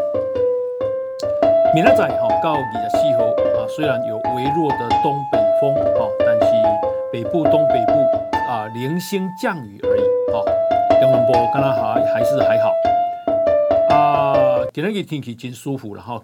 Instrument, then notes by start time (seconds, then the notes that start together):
felt piano
Already playing: D5
0.14 C5
0.35 B4
0.81 C5
1.23 D5
1.43 E5
1.65 F5
1.86 E5
2.10 E5
2.30 G#5
2.54 A5
2.75 F5
2.94 E5
3.19 D5
3.38 C5
3.45 D5
3.54 C5
3.83 E5
4.24 G#5
4.45 G#5
4.70 A5
4.90 G#5
5.33 E5
5.76 D5
5.81 E5
5.86 D5
5.95 C5
6.20 D5
6.41 E5
6.64 G#5
6.83 C5
7.25 D5
7.45 E5
7.70 F5
7.88 E5
8.13 E5
8.33 A5
9.83 B4
9.91 C5
9.98 B4
10.28 D5
10.47 E5
10.71 F5
10.90 E5
11.14 E5
11.34 G#5
11.58 E5
11.77 F5
11.96 E5
12.21 D5
12.41 E5
12.85 F5
13.28 E5
13.47 D5
13.71 E5
13.90 F5
14.14 E5
14.34 D5
14.56 C5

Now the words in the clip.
明仔载哈到二十四号啊，虽然有微弱的东北风哈，但是北部东北部啊零星降雨而已，哈，中南部刚刚还还是还好。啊，今天的天气真舒服了哈！